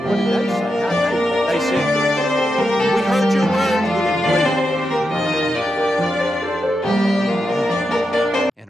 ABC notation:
X:1
M:4/4
L:1/8
Q:1/4=141
K:Bb
V:1 name="Grand piano"
B,,, B d B F,, B d B | D,, A d A G,, B d B | F,, A d A E,, G c G | F,, B F B F,, c A c |
B,,, d B d F,, d B d |]
V:2 name="Violin"
G2 F B d B2 c | d2 c2 B A G2 | A2 F2 d c2 B | e2 d4- d z |
G2 F B d B d c |]
V:3 name="Viola"
B,2 D6- | D2 G6 | F2 D2 C2 G2 | F2 G2 F2 c A |
B,2 D6 |]
V:4 name="Cello"
G,2 F, B, D B,2 C | D2 C2 B, A, G,2 | A,2 F,2 D C2 B, | E2 D4- D z |
G,2 F, B, D B, D C |]